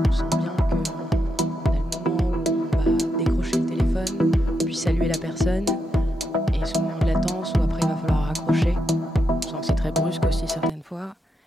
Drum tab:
HH |-x-x-x-x|-x-x-x-x|-x-x-x-x|-x-x-x-x|
BD |o-o-o-o-|o-o-o-o-|o-o-o-o-|o-o-o-o-|

HH |-x-x-x-x|
BD |o-o-o-o-|